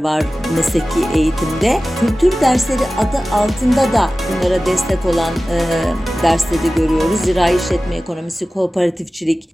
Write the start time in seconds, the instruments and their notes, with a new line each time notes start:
0.20 detuned saw bass E1, grand piano E3 B3 C#4 G#4, supersaw synth B3 C#4 E4 G#4 C#5, string section G#4 E5 C#6, synth pluck C#5, kick, ride, shaker
0.32 shaker
0.44 detuned saw bass E1, supersaw synth B3 C#4 E4 G#4 C#5, synth pluck C#5, open hi-hat, ride
0.55 grand piano E3 B3 C#4 G#4, shaker
0.67 kick, snare, ride, shaker
0.79 detuned saw bass E1, supersaw synth B3 C#4 E4 G#4 F#5, synth pluck F#5, shaker
0.91 synth bell C#6, open hi-hat, ride
1.02 synth bell G#5, shaker
1.14 detuned saw bass E1, supersaw synth B3 C#4 E4 G#4 C#5, synth pluck C#5, kick, ride, shaker
1.26 shaker
1.38 synth bell C#6, open hi-hat, ride
1.50 shaker
1.61 detuned saw bass E2, supersaw synth B3 C#4 E4 G#4 E5, synth pluck E5, kick, snare, ride, shaker
1.73 shaker
1.84 grand piano E3 B3 C#4 B4, open hi-hat, ride
1.96 detuned saw bass E2, supersaw synth B3 C#4 E4 G#4 C#5, synth pluck C#5, shaker
2.07 detuned saw bass F#1, grand piano F#3 A3 C#4 A4, supersaw synth C#4 F#4 A4, synth pluck A4, string section A4 F#5 C#6, kick, ride, shaker
2.20 shaker
2.31 detuned saw bass F#1, supersaw synth C#4 F#4 A4, synth pluck A4, open hi-hat, ride
2.42 grand piano F#3 A3 C#4 A4, shaker
2.55 kick, snare, ride, shaker
2.67 detuned saw bass F#1, supersaw synth C#4 F#4 C#5, synth pluck C#5, shaker
2.78 synth bell C#6, open hi-hat, ride
2.90 synth bell G#5, shaker
3.02 detuned saw bass F#1, supersaw synth C#4 F#4 A4, synth pluck A4, synth bell G#5, kick, ride, shaker
3.14 shaker
3.25 open hi-hat, ride
3.37 shaker
3.49 detuned saw bass F#2, supersaw synth C#4 F#4 B4, synth pluck B4, kick, snare, ride, shaker
3.60 shaker
3.71 grand piano F#3 A3 C#4 B4, open hi-hat, ride
3.84 detuned saw bass F#1, supersaw synth C#4 F#4 A4, synth pluck A4, shaker
3.95 detuned saw bass E1, grand piano E3 B3 C#4 G#4, supersaw synth B3 C#4 E4 G#4 C#5, string section G#4 E5, synth pluck C#5, kick, ride, shaker
4.07 shaker
4.19 detuned saw bass E1, supersaw synth B3 C#4 E4 G#4 C#5, synth pluck C#5, open hi-hat, ride
4.29 grand piano E3 B3 C#4 G#4, shaker
4.42 kick, snare, ride, shaker
4.54 detuned saw bass E1, supersaw synth B3 C#4 E4 G#4 F#5, synth pluck F#5, shaker
4.66 synth bell C#6, open hi-hat, ride
4.78 synth bell G#5, shaker
4.89 detuned saw bass E1, supersaw synth B3 C#4 E4 G#4 C#5, synth pluck C#5, kick, ride, shaker
5.01 shaker
5.13 synth bell C#6, open hi-hat, ride
5.25 shaker
5.36 detuned saw bass E1, supersaw synth B3 C#4 E4 G#4 E5, synth pluck E5, kick, snare, ride, shaker
5.48 shaker
5.59 grand piano E3 B3 C#4 B4, open hi-hat, ride
5.71 detuned saw bass E1, supersaw synth B3 C#4 E4 G#4 C#5, synth pluck C#5, shaker
5.82 detuned saw bass B1, grand piano B2 F#3 B3 D#4 G#4, supersaw synth G#3 B3 D#4 F#4 B4, synth pluck B4, string section D#5 B5, synth bell C#6, kick, ride, shaker
5.95 shaker
6.06 detuned saw bass B1, supersaw synth G#3 B3 D#4 F#4 B4, synth pluck B4, open hi-hat, ride
6.17 grand piano B2 F#3 B3 D#4 G#4, shaker
6.30 synth bell C#6, kick, snare, ride, shaker
6.42 detuned saw bass B1, supersaw synth G#3 B3 D#4 F#4 D#5, synth pluck D#5, shaker
6.53 open hi-hat, ride
6.65 shaker
6.77 detuned saw bass B1, supersaw synth G#3 B3 D#4 F#4 B4, synth pluck B4, kick, ride, shaker
6.88 synth bell B5, shaker
7.00 detuned saw bass B1, supersaw synth G#3 B3 D#4 F#4 C#5, synth pluck C#5, synth bell B5, open hi-hat, ride
7.12 shaker
7.24 kick, snare, ride, shaker
7.35 detuned saw bass B1, supersaw synth G#3 B3 D#4 F#4 C#5, synth pluck C#5, shaker
7.46 detuned saw bass B1, grand piano F#3 B3 D#4 B4, supersaw synth G#3 B3 D#4 F#4 C#5, synth pluck C#5, open hi-hat, ride
7.59 shaker
7.69 detuned saw bass E1, grand piano E3 B3 C#4 G#4, string section E3 C#4 G#4, supersaw synth B3 C#4 E4 G#4 C#5, synth pluck C#5, kick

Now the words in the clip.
var mesleki eğitimde. Kültür dersleri adı altında da bunlara destek olan e, dersleri görüyoruz. Zirai işletme ekonomisi, kooperatifçilik,